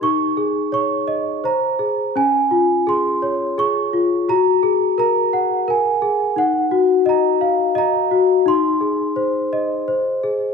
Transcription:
\new Staff \with { instrumentName = "Celesta" } { \time 3/4 \key aes \mixolydian \tempo 4 = 85 << { des'''4 des'''4 bes''4 | aes''4 c'''4 des'''4 | bes''4 bes''4 aes''4 | ges''4 bes''4 bes''4 |
c'''2~ c'''8 r8 | } \\ { ees'8 aes'8 des''8 ees''8 c''8 aes'8 | des'8 f'8 aes'8 des''8 aes'8 f'8 | ges'8 aes'8 bes'8 ges''8 bes'8 aes'8 | ees'8 ges'8 ees''8 f''8 ees''8 ges'8 |
ees'8 aes'8 c''8 ees''8 c''8 aes'8 | } >> }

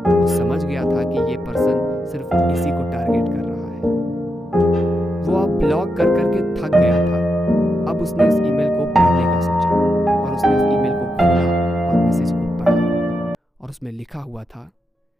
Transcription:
\new Staff \with { instrumentName = "Upright piano" } { \time 3/4 \key aes \lydian \tempo 4 = 81 << { aes'4. bes'8 c''4 | f''2. | aes'4. bes'8 c''4 | ees''2 ees''4 |
bes''4. aes''8 g''4 | f''2 d''8 r8 | } \\ { f,4 <c' ees' aes'>4 <c' ees' aes'>4 | f,4 <bes d' bes'>4 <bes d' bes'>4 | f,4 <aes c' f'>4 <aes c' f'>4 | f,4 <g bes ees'>4 <g bes ees'>4 |
f,4 <aes c' ees'>4 <aes c' ees'>4 | f,4 <f bes d'>4 <f bes d'>4 | } >> }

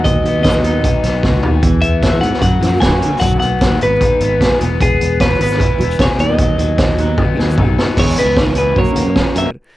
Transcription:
<<
  \new Staff \with { instrumentName = "Clean electric guitar" } { \time 4/4 \key e \major \tempo 4 = 152 dis''4 dis''2~ dis''8 r8 | r8 e''4 fis''8 fis''4 gis''4 | fis''8 fis''4 b'2 r8 | gis'4 b'8 b'4. cis''8 dis''8~ |
dis''2. r4 | cis''8 b'4 b'8 cis''4. e''8 | }
  \new Staff \with { instrumentName = "Overdriven electric guitar" } { \time 4/4 \key e \major fis8 b8 fis8 b8 dis'8 b8 fis'8 dis'8 | e8 b8 e8 b8 fis8 ais8 fis'8 cis'8 | fis8 b8 fis8 b8 dis'8 b8 gis'8 b8 | b8 b8 b8 b8 e'8 b8 gis'8 fis8 |
fis8 fis8 fis8 fis8 b8 fis8 dis'8 b8 | e8 b8 e'8 e8 ais8 ais8 cis'8 ais8 | }
  \new Staff \with { instrumentName = "Clean electric guitar" } { \clef bass \time 4/4 \key e \major b8 <dis b>8 <dis b>8 <dis b dis'>8 <dis b>8 <dis b>8 <dis b>8 <dis b>8 | <e, b, e>8 <e, b,>8 <e, b,>8 <e, b, e>8 <fis, cis fis>8 <fis, cis>8 <fis, cis>8 <fis, cis>8 | <b, fis b>8 <b, fis>8 <b, fis>8 <gis, dis gis>8 <gis, dis>8 <gis, dis>8 r8 <e, e gis>8 | <e, e>8 <e, e>8 <e, e>8 <e, e gis>8 <e, e>8 <e, e>8 <e, e>8 <dis fis b>8 |
r8 <dis fis>8 <dis fis>8 <dis fis b>8 <dis fis>8 <dis fis>8 <dis fis>8 <dis fis>8 | <e, e gis b e' gis'>4. <e, e gis b e' gis'>8 <fis cis' fis' ais'>4. <fis cis' fis' ais'>8 | }
  \new Staff \with { instrumentName = "Picked electric bass" } { \clef bass \time 4/4 \key e \major dis,8 dis,8. dis,16 dis,8 r8 b,,8 cis,8 dis,8 | e,8 e,8. e,16 gis,16 r16 fis,8 fis,8 fis,8 r8 | b,,8 b,,8. dis,16 gis,,8 r8 gis,,8 b,,16 r16 e,,8~ | e,,8 e,,8. e,,16 gis,,8 r8 e,,8 e,,16 r16 dis,8~ |
dis,8 dis,8. dis,16 dis,8 r8 dis,8 b,,8 r8 | e,8 r16 cis,4~ cis,16 fis,16 r16 dis,16 fis,8 r16 fis,16 r16 | }
  \new DrumStaff \with { instrumentName = "Drums" } \drummode { \time 4/4 <hh bd>8 hh8 <hh bd sn>8 hh8 <hh bd>8 <hh sn>8 <bd sn>8 tomfh8 | <hh bd>8 hh8 <hh bd sn>8 hh16 sn16 <hh bd>8 <hh sn>8 <hh bd sn>8 hh8 | <hh bd>8 hh8 <hh bd sn>8 hh8 <hh bd>8 hh8 <hh bd sn>8 hh8 | <hh bd>8 hh8 <hh bd sn>8 hh16 sn16 <hh bd>8 hh8 <hh bd sn>8 hh8 |
<hh bd>8 hh8 <hh bd sn>8 hh8 <bd tommh>8 sn8 <bd toml>8 sn8 | <cymc bd>8 hh8 <bd sn>8 hh8 bd8 hh8 <bd sn>8 hh8 | }
>>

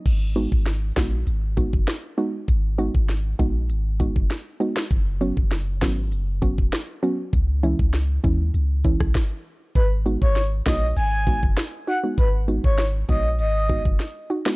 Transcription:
<<
  \new Staff \with { instrumentName = "Soft synth lead" } { \time 4/4 \key gis \minor \tempo 4 = 99 r1 | r1 | r1 | r1 |
b'16 r8 cis''8 r16 dis''8 gis''8. r8. fis''16 r16 | b'16 r8 cis''8 r16 dis''8 dis''8. r4 r16 | }
  \new Staff \with { instrumentName = "Synth pluck" } { \time 4/4 \key gis \minor r8 <gis b dis' fis'>16 r8. <gis b dis' fis'>16 r8. <gis b dis' fis'>16 r8. <gis b dis' fis'>16 r16 | r8 <gis b dis' fis'>16 r8. <gis b dis' fis'>16 r8. <gis b dis' fis'>16 r8. <gis b dis' fis'>16 r16 | r8 <fis b cis' fis'>16 r8. <fis b cis' fis'>16 r8. <fis b cis' fis'>16 r8. <fis b cis' fis'>16 r16 | r8 <e gis cis' e'>16 r8. <e gis cis' e'>16 r8. <e gis cis' e'>16 r4 r16 |
r8 <gis b dis' fis'>16 r8. <gis b dis' fis'>16 r8. <gis b dis' fis'>16 r8. <dis' fis'>16 <gis b dis' fis'>16 | r8 <gis b dis' fis'>16 r8. <gis b dis' fis'>16 r8. <gis b dis' fis'>16 r8. <dis' fis'>16 <gis b dis' fis'>16 | }
  \new Staff \with { instrumentName = "Sub bass" } { \clef bass \time 4/4 \key gis \minor gis,,8. gis,,8. ais,,8 gis,,8. fis,,16 r4 | gis,,8. gis,,8. ais,,8 gis,,8. fis,,16 r4 | fis,,8. fis,,8. gis,,8 fis,,8. e,,16 r4 | cis,8. cis,8. dis,8 cis,8. b,,16 r4 |
gis,,8. gis,,8. ais,,8 gis,,8. fis,,16 r4 | gis,,8. gis,,8. ais,,8 gis,,8. fis,,16 r4 | }
  \new DrumStaff \with { instrumentName = "Drums" } \drummode { \time 4/4 <cymc hh bd>8 hh16 bd16 <hh sn>8 <hh bd sn>8 hh8 <hh bd>16 bd16 <hh sn>8 hh8 | <hh bd>8 hh16 bd16 <hh sn>8 <hh bd>8 hh8 <hh bd>16 bd16 <hh sn>8 hh16 sn16 | <hh bd>8 hh16 bd16 <hh sn>8 <hh bd sn>8 hh8 <hh bd>16 bd16 <hh sn>8 hh8 | <hh bd>8 hh16 bd16 <hh sn>8 <hh bd>8 hh8 <hh bd>16 <bd ss>16 <bd sn>4 |
<hh bd>8 hh16 bd16 <hh sn>8 <hh bd sn>8 hh8 <hh bd>16 bd16 <hh sn>8 hh8 | <hh bd>8 hh16 bd16 <hh sn>8 <hh bd>8 hh8 <hh bd>16 bd16 <hh sn>8 hh16 sn16 | }
>>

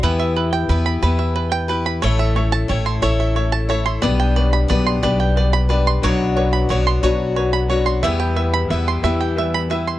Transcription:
<<
  \new Staff \with { instrumentName = "Five-string banjo" } { \time 6/8 \key e \dorian \tempo 4. = 60 b'16 e''16 b'16 g''16 b'16 b''16 b'16 e''16 b'16 g''16 b'16 b''16 | cis''16 e''16 cis''16 a''16 cis''16 c'''16 cis''16 e''16 cis''16 a''16 cis''16 c'''16 | d''16 g''16 d''16 b''16 d''16 c'''16 d''16 g''16 d''16 b''16 d''16 c'''16 | cis''8 cis''16 b''16 cis''16 c'''16 cis''8 cis''16 b''16 cis''16 c'''16 |
e''16 g''16 e''16 b''16 e''16 c'''16 e''16 g''16 e''16 b''16 e''16 c'''16 | }
  \new Staff \with { instrumentName = "Steel-string acoustic guitar" } { \time 6/8 \key e \dorian <e b e' g' b'>4 <b e' g' b'>8 <e b e' g' b'>4 <e' g' b'>8 | <a e' a' cis''>4 <a e' a' cis''>8 <a e' a' cis''>4 <e' a' cis''>8 | <b d' g' b'>4 <b d' g' b'>8 <b d' g'>4 <d' g' b'>8 | <b, fis b d' fis' cis''>4 <b d' fis' cis''>8 <b, fis b d' fis' cis''>4 <b d' fis' cis''>8 |
<e b e' g' b'>4 <b e' g' b'>8 <e b e' g'>4 <e' g' b'>8 | }
  \new Staff \with { instrumentName = "Upright piano" } { \time 6/8 \key e \dorian r2. | <a cis' e' cis'' e''>8 <a cis' e' cis'' e''>8 <a cis' e' cis'' g''>8 <a cis' e' cis'' e''>8 <a cis' e' cis'' e''>8 <a cis' e' cis'' e''>8 | <g b d' b' d''>8 <g b d' b' cis''>8 <g b d' b' d''>8 <g b d' b' d''>8 <g b d' b' d''>8 <g b d' b' d''>8 | <fis cis' d' b' cis''>8 <fis cis' d' b' d''>8 <fis cis' d' b' cis''>8 <fis cis' d' b' cis''>8 <fis cis' d' b' cis''>8 <fis cis' d' b' cis''>8 |
<g b e' b' e''>8 <g b e' b' e''>8 <g b e' b' e''>8 <g b e' b' e''>8 <g b e' b' e''>8 <g b e' b' e''>8 | }
  \new Staff \with { instrumentName = "Upright piano" } { \clef bass \time 6/8 \key e \dorian r2. | <a,, a,>2. | <b,, b,>2. | <b,, b,>2. |
<e, e>2. | }
  \new Staff \with { instrumentName = "Upright bass" } { \clef bass \time 6/8 \key e \dorian e,4 e,8 e,4. | a,,4 a,,8 a,,4. | b,,4 b,,8 b,,4. | b,,4 b,,8 b,,4. |
e,4 e,8 e,4. | }
>>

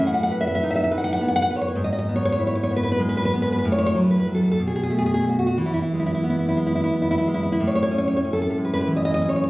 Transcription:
\new Staff \with { instrumentName = "Nylon-string guitar" } { \time 6/8 \key e \major \tempo 4. = 63 << { r32 fis''32 fis''32 fis''32 r32 e''32 e''32 e''32 r32 e''32 e''32 e''32 r32 fis''32 fis''32 fis''32 r32 fis''32 fis''32 fis''32 r32 cis''32 cis''32 cis''32 | r32 dis''32 dis''32 dis''32 r32 cis''32 cis''32 cis''32 r32 cis''32 cis''32 cis''32 r32 b'32 b'32 b'32 r32 b'32 b'32 b'32 r32 b'32 b'32 b'32 | r32 cis''32 cis''32 cis''32 r32 b'32 b'32 b'32 r32 a'32 a'32 a'32 r32 gis'32 gis'32 gis'32 r32 gis'32 gis'32 gis'32 r32 fis'32 fis'32 fis'32 | r32 e'32 e'32 e'32 r32 e'32 e'32 e'32 r32 e'32 e'32 e'32 r32 e'32 e'32 e'32 r32 e'32 e'32 e'32 r32 e'32 e'32 e'32 |
r32 cis''32 cis''32 cis''32 r32 cis''32 cis''32 cis''32 r32 a'32 a'32 a'32 r32 b'32 b'32 b'32 r32 dis''32 dis''32 dis''32 r32 cis''32 cis''32 cis''32 | } \\ { a,8 b'8 dis'8 b'8 b8 b'8 | gis,8 b8 e'8 b8 gis8 b8 | a,8 fis8 fis8 b,8 a8 a8 | e8 gis8 b8 gis8 b8 gis8 |
a,8 cis'8 cis'8 gis8 e8 cis'8 | } >> }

